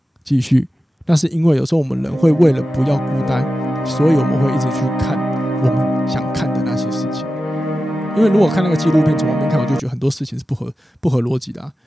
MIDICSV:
0, 0, Header, 1, 4, 480
1, 0, Start_track
1, 0, Key_signature, -3, "minor"
1, 0, Tempo, 545455
1, 1632, Time_signature, 5, 2, 24, 8
1, 8620, End_track
2, 0, Start_track
2, 0, Title_t, "Grand piano"
2, 0, Program_c, 0, 0
2, 1809, Control_c, 0, 64, 127
2, 1871, Note_on_c, 0, 60, 17
2, 1876, Note_on_c, 0, 72, 19
2, 2834, Note_on_c, 0, 70, 19
2, 3276, Note_off_c, 0, 60, 0
2, 3279, Note_off_c, 0, 72, 0
2, 4238, Note_off_c, 0, 70, 0
2, 4993, Note_on_c, 0, 75, 31
2, 4997, Note_on_c, 0, 63, 22
2, 6397, Note_off_c, 0, 75, 0
2, 6399, Note_off_c, 0, 63, 0
2, 6448, Control_c, 0, 64, 0
2, 6600, Control_c, 0, 64, 127
2, 7382, Note_on_c, 0, 77, 32
2, 7865, Note_on_c, 0, 63, 26
2, 7870, Note_on_c, 0, 75, 35
2, 8620, Note_off_c, 0, 63, 0
2, 8620, Note_off_c, 0, 75, 0
2, 8620, Note_off_c, 0, 77, 0
2, 8620, End_track
3, 0, Start_track
3, 0, Title_t, "Ambient pad"
3, 0, Program_c, 1, 92
3, 1629, Note_on_c, 1, 63, 47
3, 1631, Note_on_c, 1, 75, 45
3, 1632, Note_on_c, 1, 55, 46
3, 1634, Note_on_c, 1, 60, 48
3, 6395, Note_off_c, 1, 63, 0
3, 6396, Note_off_c, 1, 75, 0
3, 6397, Note_off_c, 1, 55, 0
3, 6398, Note_off_c, 1, 60, 0
3, 6437, Note_on_c, 1, 55, 48
3, 6438, Note_on_c, 1, 58, 52
3, 6439, Note_on_c, 1, 75, 47
3, 6441, Note_on_c, 1, 63, 51
3, 8620, Note_off_c, 1, 55, 0
3, 8620, Note_off_c, 1, 58, 0
3, 8620, Note_off_c, 1, 63, 0
3, 8620, Note_off_c, 1, 75, 0
3, 8620, End_track
4, 0, Start_track
4, 0, Title_t, "Cello section"
4, 0, Program_c, 2, 48
4, 1634, Note_on_c, 2, 48, 29
4, 6397, Note_off_c, 2, 48, 0
4, 6431, Note_on_c, 2, 51, 36
4, 8620, Note_off_c, 2, 51, 0
4, 8620, End_track
0, 0, End_of_file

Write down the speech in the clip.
继续。那是因为有时候我们人会为了不要孤单，所以我们会一直去看我们想看的那些事情。因为如果看那个纪录片，从旁边看，我就觉得很多事情是不合不合逻辑的啊。